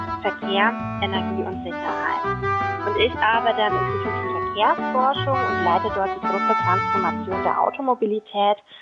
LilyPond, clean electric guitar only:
\new Staff \with { instrumentName = "Clean electric guitar" } { \time 4/4 \key e \minor \tempo 4 = 165 r4 <a d' fis'>8 r4. <a d' fis'>8 r8 | r4 <b e' g'>8 r4. <b e' fis'>8 r8 | r4 <b e' g'>8 r4. <b e' a'>8 r8 | r4 <a d' fis'>8 r4. <a d' fis'>8 r8 |
r4 <a d' fis'>8 r4. <a d' a'>8 r8 | <b e' g'>8 r2. r8 | }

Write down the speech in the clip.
Verkehr, Energie und Sicherheit. Und ich arbeite am Institut für Verkehrsforschung und leite dort die Gruppe Transformation der Automobilität